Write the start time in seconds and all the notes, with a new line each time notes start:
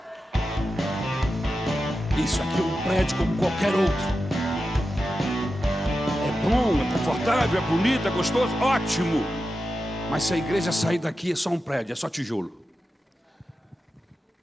0.35 A1 A2, kick, open hi-hat
0.57 A1 A2, kick
0.78 G1 G2, snare, open hi-hat
1.00 C2 C3
1.12 snare
1.22 A1 A2, kick, open hi-hat
1.45 A1 A2, kick
1.67 D2 D3, snare, open hi-hat
1.89 A1 A2, snare
2.11 A1 A2, kick, open hi-hat
2.33 E2 E3, kick
2.54 snare, open hi-hat
2.77 A1 A2
2.88 snare
2.98 C2 C3, kick, open hi-hat
3.21 A1 A2, kick
3.42 E2 E3, snare, open hi-hat
3.64 G2 G3, snare
3.87 G1 G2, kick, open hi-hat
4.09 G1 G2, kick
4.31 E1 E2, snare, open hi-hat
4.53 A1 A2
4.75 G1 G2, kick, open hi-hat
4.97 G1 G2, kick
5.20 B1 B2, snare, open hi-hat
5.41 G1 G2
5.63 G1 G2, kick, open hi-hat
5.86 D2 D3, kick
6.07 snare, open hi-hat
6.30 A1 A2
6.52 kick, open hi-hat
6.74 B1 B2, kick
6.95 snare, open hi-hat
7.17 G1 G2, snare
7.40 A1 A2 E3 A3 C#4 E4, snare, floor tom, ride bell